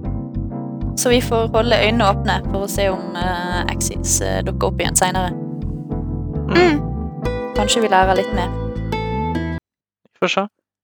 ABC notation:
X:1
M:4/4
L:1/16
Q:"Swing 16ths" 1/4=100
K:Am
V:1 name="Nylon-string guitar"
z16 | z16 | z16 | B2 c4 B4- B A3 E2 |]
V:2 name="Tine electric piano"
[_D,G,_B,CE]3 [D,G,B,CE]4 [D,G,B,CE] z2 [D,G,B,C_B] [D,G,B,CG]4- [D,G,B,CG] | [F,G,A,CE]3 [F,G,A,CE]4 [F,G,A,CE]8- [F,G,A,CE] | [D,E,A,B,E]3 [D,E,A,B,D]4 [D,E,A,B,E] z2 [D,E,A,B,A] [D,E,A,B,G]4- [D,E,A,B,G] | [A,CEGB]3 [A,CEGc]4 [A,CEGB]8- [A,CEGB] |]
V:3 name="Fretless electric bass" clef=bass
G,,, z G,,, z2 G,,, z G,,,2 z G,,,3 _D,,2 z | F,,, z F,,, z2 F,,, z F,,,2 z F,,,3 C,,2 z | E,,, z E,,, z2 E,,, z E,,,2 z D,,2 A,,,2 D,, z | A,,, z A,,, z2 A,,, z A,,,2 z A,,,3 E,,2 z |]